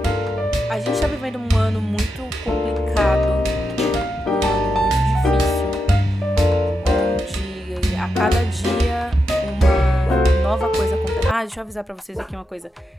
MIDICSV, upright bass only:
0, 0, Header, 1, 3, 480
1, 0, Start_track
1, 0, Key_signature, -2, "minor"
1, 0, Tempo, 485830
1, 45, Time_signature, 3, 2, 24, 8
1, 11174, End_track
2, 0, Start_track
2, 0, Title_t, "Upright bass"
2, 0, Program_c, 0, 32
2, 44, Note_on_c, 0, 43, 80
2, 511, Note_off_c, 0, 43, 0
2, 519, Note_on_c, 0, 46, 83
2, 989, Note_off_c, 0, 46, 0
2, 1002, Note_on_c, 0, 45, 84
2, 1471, Note_off_c, 0, 45, 0
2, 1483, Note_on_c, 0, 43, 79
2, 1952, Note_off_c, 0, 43, 0
2, 1962, Note_on_c, 0, 39, 81
2, 2432, Note_off_c, 0, 39, 0
2, 2442, Note_on_c, 0, 38, 85
2, 2912, Note_off_c, 0, 38, 0
2, 2925, Note_on_c, 0, 36, 80
2, 3394, Note_off_c, 0, 36, 0
2, 3404, Note_on_c, 0, 34, 79
2, 3874, Note_off_c, 0, 34, 0
2, 3886, Note_on_c, 0, 33, 78
2, 4355, Note_off_c, 0, 33, 0
2, 4365, Note_on_c, 0, 31, 81
2, 4834, Note_off_c, 0, 31, 0
2, 4843, Note_on_c, 0, 36, 86
2, 5313, Note_off_c, 0, 36, 0
2, 5327, Note_on_c, 0, 39, 86
2, 5631, Note_off_c, 0, 39, 0
2, 5810, Note_on_c, 0, 43, 87
2, 6277, Note_off_c, 0, 43, 0
2, 6293, Note_on_c, 0, 41, 78
2, 6759, Note_off_c, 0, 41, 0
2, 6771, Note_on_c, 0, 39, 85
2, 7073, Note_off_c, 0, 39, 0
2, 7250, Note_on_c, 0, 38, 78
2, 7717, Note_off_c, 0, 38, 0
2, 7731, Note_on_c, 0, 42, 87
2, 8198, Note_off_c, 0, 42, 0
2, 8212, Note_on_c, 0, 41, 89
2, 8677, Note_off_c, 0, 41, 0
2, 8689, Note_on_c, 0, 39, 79
2, 9156, Note_off_c, 0, 39, 0
2, 9170, Note_on_c, 0, 37, 82
2, 9636, Note_off_c, 0, 37, 0
2, 9641, Note_on_c, 0, 36, 82
2, 10111, Note_off_c, 0, 36, 0
2, 10128, Note_on_c, 0, 38, 83
2, 10595, Note_off_c, 0, 38, 0
2, 10605, Note_on_c, 0, 39, 83
2, 11073, Note_off_c, 0, 39, 0
2, 11087, Note_on_c, 0, 41, 83
2, 11174, Note_off_c, 0, 41, 0
2, 11174, End_track
3, 0, Start_track
3, 0, Title_t, "Muted upright bass strokes"
3, 5643, Note_on_c, 9, 29, 38
3, 5742, Note_off_c, 9, 29, 0
3, 7090, Note_on_c, 9, 29, 36
3, 7189, Note_off_c, 9, 29, 0
3, 11174, End_track
0, 0, End_of_file